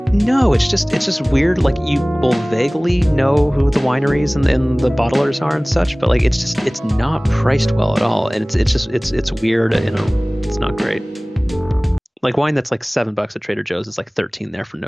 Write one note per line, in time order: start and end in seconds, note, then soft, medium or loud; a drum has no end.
0.00 1.22 B2 medium
0.00 1.24 B3 medium
0.00 1.26 D#4 medium
0.00 0.17 F#4 loud
0.00 1.28 A#4 medium
0.00 1.63 C#5 medium
0.07 0.18 A#1 medium
0.07 kick medium
0.20 0.75 F4 medium
0.20 closed hi-hat medium
0.42 kick medium
0.54 0.86 G#1 medium
0.54 kick medium
0.54 closed hi-hat medium
0.79 1.58 D#4 medium
0.90 snare loud
0.90 closed hi-hat medium
1.22 1.51 B2 medium
1.22 1.52 B3 medium
1.22 1.53 D#4 medium
1.22 kick medium
1.22 closed hi-hat medium
1.27 1.57 D2 medium
1.27 1.54 A#4 medium
1.27 1.55 D#5 medium
1.57 1.86 D#3 medium
1.57 1.87 D#4 medium
1.57 kick loud
1.57 closed hi-hat medium
1.61 2.22 D#2 loud
1.61 2.99 F4 loud
1.61 1.88 F#4 medium
1.61 1.89 A4 medium
1.61 1.90 C#5 medium
1.93 2.94 D#3 medium
1.93 2.96 F#3 medium
1.93 2.95 D#4 medium
1.93 closed hi-hat medium
1.98 2.97 A4 medium
1.98 2.98 B4 medium
2.31 snare loud
2.31 closed hi-hat medium
2.68 closed hi-hat medium
2.89 3.04 C#2 medium
2.89 kick medium
2.98 3.89 G#3 medium
2.98 3.90 D#4 medium
2.98 3.91 F#4 medium
2.98 kick loud
2.98 closed hi-hat medium
3.02 3.33 G#1 loud
3.02 3.57 D#4 medium
3.02 3.92 A#4 medium
3.02 3.92 C5 medium
3.37 3.68 G#1 medium
3.37 kick loud
3.37 closed hi-hat medium
3.60 4.40 G#4 medium
3.60 kick medium
3.72 snare loud
3.72 closed hi-hat medium
4.05 4.34 G#3 medium
4.05 4.34 D#4 medium
4.05 4.35 F#4 medium
4.05 closed hi-hat medium
4.09 4.39 C2 loud
4.09 4.36 A#4 medium
4.09 4.37 C5 medium
4.40 5.05 C#2 loud
4.40 4.69 C#3 medium
4.40 4.70 C#4 medium
4.40 4.71 E4 medium
4.40 kick loud
4.40 closed hi-hat medium
4.45 4.72 B4 medium
4.45 4.73 D#5 loud
4.75 5.76 C#3 medium
4.75 5.77 C#4 medium
4.75 5.78 E4 medium
4.75 closed hi-hat medium
4.81 5.79 B4 medium
4.81 4.89 D#5 medium
4.89 5.84 E5 loud
5.14 snare loud
5.14 closed hi-hat medium
5.51 closed hi-hat medium
5.72 5.83 B1 medium
5.72 kick medium
5.85 closed hi-hat medium
6.06 kick loud
6.19 6.50 A#1 medium
6.19 kick medium
6.19 closed hi-hat medium
6.55 6.77 D#5 medium
6.55 6.76 B5 medium
6.55 snare loud
6.55 closed hi-hat medium
6.78 6.90 E5 medium
6.78 6.90 C#6 medium
6.89 7.21 G#1 medium
6.89 7.12 F#5 medium
6.89 7.12 D#6 medium
6.89 kick medium
6.89 closed hi-hat medium
7.14 7.47 G#5 medium
7.14 7.47 E6 medium
7.22 7.87 A1 loud
7.22 7.51 A2 medium
7.22 7.52 A3 medium
7.22 7.53 G4 medium
7.22 kick loud
7.22 closed hi-hat medium
7.28 7.54 B4 medium
7.28 7.55 C#5 loud
7.58 8.59 A2 medium
7.58 8.60 A3 medium
7.58 8.61 G4 medium
7.58 closed hi-hat medium
7.63 8.62 B4 medium
7.63 8.63 C#5 loud
7.96 snare loud
7.96 closed hi-hat medium
8.33 closed hi-hat medium
8.54 8.65 G1 medium
8.54 kick loud
8.66 kick medium
8.66 closed hi-hat medium
9.02 9.33 F#1 medium
9.02 closed hi-hat medium
9.37 closed hi-hat medium
9.69 9.98 A2 medium
9.69 9.99 A3 medium
9.69 10.00 G4 medium
9.69 open hi-hat soft
9.74 10.04 G1 loud
9.74 10.01 B4 medium
9.74 10.02 D#5 medium
9.74 snare loud
9.97 snare medium
10.04 10.43 G#3 medium
10.04 10.44 D#4 medium
10.04 10.45 F#4 medium
10.04 kick loud
10.04 closed hi-hat medium
10.08 10.69 G#1 loud
10.08 10.46 A#4 medium
10.08 10.47 B4 loud
10.43 10.98 G#4 medium
10.43 closed hi-hat medium
10.62 11.22 G#3 medium
10.62 11.23 D#4 medium
10.62 11.24 F#4 medium
10.68 11.25 A#4 medium
10.68 11.26 B4 medium
10.78 snare loud
10.78 closed hi-hat medium
11.15 closed hi-hat medium
11.36 11.48 F#1 medium
11.36 kick medium
11.46 11.98 F3 medium
11.46 11.98 C4 medium
11.46 11.98 D#4 medium
11.46 closed hi-hat medium
11.51 11.81 F1 medium
11.51 11.98 G4 medium
11.51 11.98 A4 medium
11.71 kick loud
11.84 11.98 F1 loud
11.84 kick medium
11.84 closed hi-hat medium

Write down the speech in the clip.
No, it's just it's just weird. Like you will vaguely know who the wineries and, and the bottlers are and such, but like it's just it's not priced well at all, and it's it's just it's it's weird and a it's not great. Like wine that's like seven bucks at Trader Joe's is like thirteen there for no